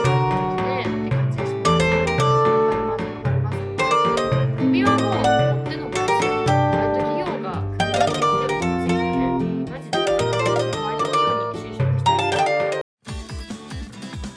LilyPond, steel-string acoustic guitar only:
\new Staff \with { instrumentName = "Steel-string acoustic guitar" } { \time 2/4 \key g \minor \tempo 4 = 112 d8 <fis d' fis'>8 a,8 <a d' fis'>8 | a,8 <a cis' g'>8 e,8 <a cis' g'>8 | d8 <a d' fis'>8 a,8 <a d' fis'>8 | g,8 <bes d' g'>8 d8 <bes d' g'>8 |
a,8 <c' ees' a'>8 a,8 <c' ees' a'>8 | d8 <d' fis' a'>8 a,8 <d' fis' a'>8 | g,8 <g a bes>8 d8 <g a bes>8 | g,8 <g bes d'>8 d8 <g bes d'>8 |
f,8 <f c'>8 c8 <f a c'>8 | ees8 <ees' f' g'>8 bes,8 <ees' f' g'>8 | d8 <d' fis'>8 a,8 <d' fis' a'>8 | g,8 <d' g' bes'>8 d8 <d' g' bes'>8 | }